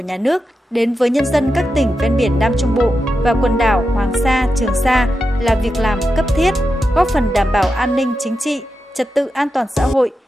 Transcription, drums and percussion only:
5.48 kick loud
5.48 closed hi-hat medium
5.75 closed hi-hat medium
6.02 closed hi-hat medium
6.28 kick medium
6.28 closed hi-hat medium
6.55 closed hi-hat medium
6.82 kick medium
6.82 closed hi-hat medium
7.09 closed hi-hat medium
7.36 closed hi-hat medium
7.62 kick loud
7.62 snare medium
9.77 kick loud
9.77 closed hi-hat medium
9.77 crash medium

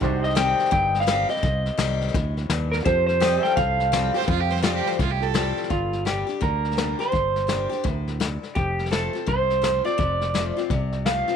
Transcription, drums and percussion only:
0.01 kick loud
0.01 snare soft
0.24 snare soft
0.30 snare soft
0.37 snare loud
0.37 hi-hat pedal medium
0.59 snare soft
0.66 snare soft
0.72 kick loud
0.72 snare soft
0.94 snare soft
1.01 snare soft
1.08 snare loud
1.08 hi-hat pedal medium
1.30 snare soft
1.36 snare soft
1.43 kick loud
1.43 snare soft
1.66 snare soft
1.78 snare loud
1.78 hi-hat pedal medium
2.01 snare soft
2.08 snare soft
2.14 kick loud
2.14 snare soft
2.37 snare soft
2.50 snare loud
2.50 hi-hat pedal medium
2.73 snare soft
2.80 snare soft
2.86 kick loud
2.86 snare soft
3.09 snare soft
3.22 snare loud
3.22 hi-hat pedal medium
3.44 snare soft
3.51 snare soft
3.57 kick loud
3.57 snare soft
3.80 snare soft
3.93 snare loud
3.93 hi-hat pedal medium
4.15 snare soft
4.21 snare soft
4.28 kick loud
4.28 snare soft
4.50 snare soft
4.56 snare soft
4.64 snare loud
4.64 hi-hat pedal medium
4.86 snare soft
4.92 snare soft
4.99 kick loud
4.99 snare soft
5.22 snare soft
5.35 snare loud
5.35 hi-hat pedal medium
5.57 snare soft
5.64 snare soft
5.70 kick medium
5.70 snare soft
5.93 snare soft
6.06 snare medium
6.06 hi-hat pedal medium
6.29 snare soft
6.42 kick medium
6.42 snare soft
6.65 snare soft
6.71 snare soft
6.78 snare medium
6.78 hi-hat pedal medium
7.00 snare soft
7.13 kick medium
7.13 snare soft
7.36 snare soft
7.49 snare medium
7.49 hi-hat pedal medium
7.72 snare soft
7.85 kick loud
7.85 snare soft
8.07 snare soft
8.21 snare loud
8.21 hi-hat pedal medium
8.43 snare soft
8.56 kick loud
8.56 snare soft
8.79 snare soft
8.86 snare soft
8.92 snare medium
8.92 hi-hat pedal medium
9.15 snare soft
9.28 kick medium
9.28 snare soft
9.50 snare soft
9.64 snare loud
9.64 hi-hat pedal medium
9.86 snare soft
9.99 kick loud
9.99 snare soft
10.21 snare soft
10.35 snare medium
10.35 hi-hat pedal medium
10.58 snare soft
10.70 kick loud
10.70 snare soft
10.92 snare soft
11.06 snare medium
11.06 hi-hat pedal medium
11.28 snare soft

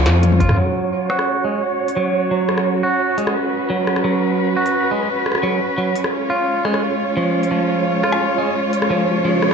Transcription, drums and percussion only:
0.06 snare medium
0.06 closed hi-hat medium
0.23 closed hi-hat medium
0.23 high tom medium
0.32 high tom medium
0.40 kick medium
0.40 open hi-hat medium
0.49 cross-stick medium
0.49 mid tom medium
1.10 cross-stick medium
1.19 cross-stick soft
1.88 open hi-hat soft
2.49 cross-stick soft
2.58 cross-stick medium
3.18 open hi-hat medium
3.27 cross-stick medium
3.87 cross-stick soft
3.96 cross-stick soft
4.66 open hi-hat soft
5.26 cross-stick soft
5.32 cross-stick soft
5.35 cross-stick soft
5.38 cross-stick soft
5.96 open hi-hat medium
6.04 cross-stick medium
6.65 cross-stick soft
6.74 cross-stick soft
7.43 open hi-hat soft
8.04 cross-stick soft
8.12 cross-stick soft
8.73 open hi-hat medium
8.82 cross-stick medium
9.42 cross-stick medium

